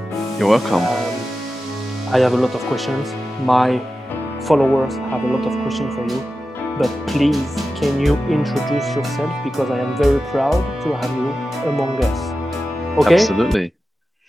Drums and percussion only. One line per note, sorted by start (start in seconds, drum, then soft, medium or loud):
6.08 snare soft
6.82 snare medium
7.07 snare medium
7.32 snare medium
7.57 snare medium
7.82 snare medium
8.06 kick medium
8.06 closed hi-hat medium
8.56 closed hi-hat medium
9.04 cross-stick loud
9.04 closed hi-hat medium
9.54 closed hi-hat medium
10.03 kick medium
10.03 closed hi-hat medium
10.52 kick medium
10.52 closed hi-hat medium
11.02 cross-stick medium
11.02 closed hi-hat medium
11.52 cross-stick soft
11.52 closed hi-hat medium
12.02 kick medium
12.02 closed hi-hat medium
12.53 closed hi-hat medium
13.01 cross-stick medium
13.01 closed hi-hat medium
13.51 kick medium
13.51 closed hi-hat medium